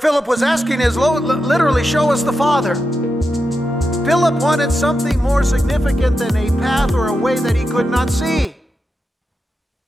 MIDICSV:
0, 0, Header, 1, 7, 480
1, 0, Start_track
1, 0, Tempo, 594059
1, 289, Time_signature, 4, 2, 24, 8
1, 6826, End_track
2, 0, Start_track
2, 0, Title_t, "Tine electric piano"
2, 0, Program_c, 0, 4
2, 4356, Note_on_c, 0, 55, 71
2, 4365, Note_on_c, 0, 60, 70
2, 4375, Note_on_c, 0, 65, 68
2, 4386, Note_on_c, 0, 70, 78
2, 6031, Note_off_c, 0, 55, 0
2, 6036, Note_off_c, 0, 60, 0
2, 6041, Note_off_c, 0, 65, 0
2, 6046, Note_off_c, 0, 70, 0
2, 6276, Note_on_c, 0, 55, 71
2, 6288, Note_on_c, 0, 60, 64
2, 6300, Note_on_c, 0, 65, 70
2, 6310, Note_on_c, 0, 70, 80
2, 6826, Note_off_c, 0, 55, 0
2, 6826, Note_off_c, 0, 60, 0
2, 6826, Note_off_c, 0, 65, 0
2, 6826, Note_off_c, 0, 70, 0
2, 6826, End_track
3, 0, Start_track
3, 0, Title_t, "Analog synth pad"
3, 0, Program_c, 1, 89
3, 289, Note_on_c, 1, 49, 74
3, 290, Note_on_c, 1, 58, 64
3, 291, Note_on_c, 1, 55, 66
3, 291, Note_on_c, 1, 63, 79
3, 2190, Note_off_c, 1, 49, 0
3, 2191, Note_off_c, 1, 55, 0
3, 2191, Note_off_c, 1, 63, 0
3, 2210, Note_on_c, 1, 49, 73
3, 2213, Note_on_c, 1, 65, 76
3, 4097, Note_off_c, 1, 58, 0
3, 4111, Note_off_c, 1, 49, 0
3, 4112, Note_off_c, 1, 65, 0
3, 4135, Note_on_c, 1, 67, 81
3, 4137, Note_on_c, 1, 60, 72
3, 4138, Note_on_c, 1, 51, 70
3, 6041, Note_on_c, 1, 58, 66
3, 6826, Note_off_c, 1, 51, 0
3, 6826, Note_off_c, 1, 58, 0
3, 6826, Note_off_c, 1, 60, 0
3, 6826, Note_off_c, 1, 67, 0
3, 6826, End_track
4, 0, Start_track
4, 0, Title_t, "Steel tongue drum"
4, 0, Program_c, 2, 114
4, 295, Note_on_c, 2, 58, 67
4, 374, Note_off_c, 2, 58, 0
4, 433, Note_on_c, 2, 58, 64
4, 760, Note_off_c, 2, 58, 0
4, 768, Note_on_c, 2, 65, 67
4, 897, Note_off_c, 2, 65, 0
4, 912, Note_on_c, 2, 63, 63
4, 999, Note_off_c, 2, 63, 0
4, 1010, Note_on_c, 2, 58, 63
4, 1145, Note_off_c, 2, 58, 0
4, 1250, Note_on_c, 2, 70, 70
4, 1385, Note_off_c, 2, 70, 0
4, 1489, Note_on_c, 2, 58, 65
4, 1570, Note_off_c, 2, 58, 0
4, 1633, Note_on_c, 2, 58, 67
4, 1960, Note_off_c, 2, 58, 0
4, 1970, Note_on_c, 2, 65, 68
4, 2098, Note_off_c, 2, 65, 0
4, 2115, Note_on_c, 2, 63, 62
4, 2201, Note_off_c, 2, 63, 0
4, 2213, Note_on_c, 2, 58, 73
4, 2347, Note_off_c, 2, 58, 0
4, 2452, Note_on_c, 2, 70, 66
4, 2586, Note_off_c, 2, 70, 0
4, 2694, Note_on_c, 2, 58, 75
4, 2773, Note_off_c, 2, 58, 0
4, 2836, Note_on_c, 2, 58, 65
4, 3161, Note_off_c, 2, 58, 0
4, 3171, Note_on_c, 2, 65, 68
4, 3298, Note_off_c, 2, 65, 0
4, 3313, Note_on_c, 2, 63, 71
4, 3400, Note_off_c, 2, 63, 0
4, 3412, Note_on_c, 2, 58, 69
4, 3546, Note_off_c, 2, 58, 0
4, 3649, Note_on_c, 2, 70, 74
4, 3785, Note_off_c, 2, 70, 0
4, 3889, Note_on_c, 2, 58, 66
4, 3970, Note_off_c, 2, 58, 0
4, 4032, Note_on_c, 2, 58, 64
4, 4129, Note_off_c, 2, 58, 0
4, 4365, Note_on_c, 2, 65, 70
4, 4496, Note_off_c, 2, 65, 0
4, 4505, Note_on_c, 2, 63, 68
4, 4596, Note_off_c, 2, 63, 0
4, 4603, Note_on_c, 2, 58, 70
4, 4742, Note_off_c, 2, 58, 0
4, 4842, Note_on_c, 2, 70, 67
4, 4981, Note_off_c, 2, 70, 0
4, 5085, Note_on_c, 2, 58, 80
4, 5168, Note_off_c, 2, 58, 0
4, 5228, Note_on_c, 2, 58, 71
4, 5557, Note_off_c, 2, 58, 0
4, 5567, Note_on_c, 2, 65, 72
4, 5696, Note_off_c, 2, 65, 0
4, 5713, Note_on_c, 2, 63, 73
4, 5800, Note_off_c, 2, 63, 0
4, 5806, Note_on_c, 2, 58, 72
4, 5943, Note_off_c, 2, 58, 0
4, 6049, Note_on_c, 2, 70, 71
4, 6185, Note_off_c, 2, 70, 0
4, 6288, Note_on_c, 2, 58, 71
4, 6370, Note_off_c, 2, 58, 0
4, 6430, Note_on_c, 2, 58, 62
4, 6759, Note_off_c, 2, 58, 0
4, 6769, Note_on_c, 2, 65, 64
4, 6826, Note_off_c, 2, 65, 0
4, 6826, End_track
5, 0, Start_track
5, 0, Title_t, "Sub bass"
5, 0, Program_c, 3, 38
5, 4128, Note_on_c, 3, 32, 92
5, 4798, Note_off_c, 3, 32, 0
5, 4846, Note_on_c, 3, 36, 85
5, 4944, Note_off_c, 3, 36, 0
5, 5472, Note_on_c, 3, 27, 85
5, 5537, Note_off_c, 3, 27, 0
5, 6767, Note_on_c, 3, 36, 81
5, 6826, Note_off_c, 3, 36, 0
5, 6826, End_track
6, 0, Start_track
6, 0, Title_t, "Udu"
6, 671, Note_on_c, 9, 64, 78
6, 752, Note_off_c, 9, 64, 0
6, 1394, Note_on_c, 9, 64, 68
6, 1475, Note_off_c, 9, 64, 0
6, 2589, Note_on_c, 9, 64, 73
6, 2670, Note_off_c, 9, 64, 0
6, 3068, Note_on_c, 9, 64, 74
6, 3149, Note_off_c, 9, 64, 0
6, 3788, Note_on_c, 9, 64, 83
6, 3869, Note_off_c, 9, 64, 0
6, 4513, Note_on_c, 9, 64, 90
6, 4594, Note_off_c, 9, 64, 0
6, 5232, Note_on_c, 9, 64, 81
6, 5312, Note_off_c, 9, 64, 0
6, 6428, Note_on_c, 9, 64, 77
6, 6508, Note_off_c, 9, 64, 0
6, 6826, End_track
7, 0, Start_track
7, 0, Title_t, "Drums"
7, 297, Note_on_c, 9, 82, 48
7, 378, Note_off_c, 9, 82, 0
7, 440, Note_on_c, 9, 82, 28
7, 521, Note_off_c, 9, 82, 0
7, 678, Note_on_c, 9, 82, 57
7, 759, Note_off_c, 9, 82, 0
7, 776, Note_on_c, 9, 82, 49
7, 857, Note_off_c, 9, 82, 0
7, 918, Note_on_c, 9, 82, 30
7, 998, Note_off_c, 9, 82, 0
7, 1158, Note_on_c, 9, 82, 59
7, 1239, Note_off_c, 9, 82, 0
7, 1253, Note_on_c, 9, 82, 51
7, 1334, Note_off_c, 9, 82, 0
7, 1396, Note_on_c, 9, 82, 29
7, 1477, Note_off_c, 9, 82, 0
7, 1637, Note_on_c, 9, 82, 60
7, 1718, Note_off_c, 9, 82, 0
7, 1733, Note_on_c, 9, 82, 50
7, 1814, Note_off_c, 9, 82, 0
7, 1879, Note_on_c, 9, 82, 27
7, 1960, Note_off_c, 9, 82, 0
7, 2118, Note_on_c, 9, 82, 59
7, 2199, Note_off_c, 9, 82, 0
7, 2219, Note_on_c, 9, 82, 50
7, 2299, Note_off_c, 9, 82, 0
7, 2362, Note_on_c, 9, 82, 28
7, 2443, Note_off_c, 9, 82, 0
7, 2602, Note_on_c, 9, 82, 63
7, 2683, Note_off_c, 9, 82, 0
7, 2699, Note_on_c, 9, 82, 49
7, 2780, Note_off_c, 9, 82, 0
7, 2841, Note_on_c, 9, 82, 32
7, 2922, Note_off_c, 9, 82, 0
7, 3082, Note_on_c, 9, 82, 60
7, 3163, Note_off_c, 9, 82, 0
7, 3176, Note_on_c, 9, 82, 50
7, 3256, Note_off_c, 9, 82, 0
7, 3318, Note_on_c, 9, 82, 32
7, 3399, Note_off_c, 9, 82, 0
7, 3558, Note_on_c, 9, 82, 64
7, 3639, Note_off_c, 9, 82, 0
7, 3655, Note_on_c, 9, 82, 52
7, 3736, Note_off_c, 9, 82, 0
7, 3797, Note_on_c, 9, 82, 31
7, 3878, Note_off_c, 9, 82, 0
7, 4036, Note_on_c, 9, 82, 64
7, 4117, Note_off_c, 9, 82, 0
7, 4126, Note_on_c, 9, 36, 97
7, 4136, Note_on_c, 9, 82, 53
7, 4207, Note_off_c, 9, 36, 0
7, 4216, Note_off_c, 9, 82, 0
7, 4275, Note_on_c, 9, 82, 30
7, 4356, Note_off_c, 9, 82, 0
7, 4513, Note_on_c, 9, 82, 62
7, 4594, Note_off_c, 9, 82, 0
7, 4605, Note_on_c, 9, 36, 99
7, 4610, Note_on_c, 9, 82, 53
7, 4686, Note_off_c, 9, 36, 0
7, 4691, Note_off_c, 9, 82, 0
7, 4755, Note_on_c, 9, 82, 31
7, 4836, Note_off_c, 9, 82, 0
7, 4993, Note_on_c, 9, 82, 58
7, 5074, Note_off_c, 9, 82, 0
7, 5086, Note_on_c, 9, 36, 105
7, 5092, Note_on_c, 9, 82, 51
7, 5167, Note_off_c, 9, 36, 0
7, 5173, Note_off_c, 9, 82, 0
7, 5236, Note_on_c, 9, 82, 30
7, 5317, Note_off_c, 9, 82, 0
7, 5472, Note_on_c, 9, 82, 62
7, 5553, Note_off_c, 9, 82, 0
7, 5566, Note_on_c, 9, 36, 100
7, 5573, Note_on_c, 9, 82, 54
7, 5647, Note_off_c, 9, 36, 0
7, 5654, Note_off_c, 9, 82, 0
7, 5717, Note_on_c, 9, 82, 31
7, 5798, Note_off_c, 9, 82, 0
7, 5954, Note_on_c, 9, 82, 70
7, 6034, Note_off_c, 9, 82, 0
7, 6047, Note_on_c, 9, 36, 103
7, 6052, Note_on_c, 9, 82, 54
7, 6128, Note_off_c, 9, 36, 0
7, 6133, Note_off_c, 9, 82, 0
7, 6197, Note_on_c, 9, 82, 29
7, 6278, Note_off_c, 9, 82, 0
7, 6435, Note_on_c, 9, 82, 61
7, 6516, Note_off_c, 9, 82, 0
7, 6527, Note_on_c, 9, 36, 97
7, 6534, Note_on_c, 9, 82, 52
7, 6608, Note_off_c, 9, 36, 0
7, 6615, Note_off_c, 9, 82, 0
7, 6675, Note_on_c, 9, 82, 33
7, 6756, Note_off_c, 9, 82, 0
7, 6826, End_track
0, 0, End_of_file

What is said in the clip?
Philip was asking is literally, show us the Father. Philip wanted something more significant than a path or a way that he could not see.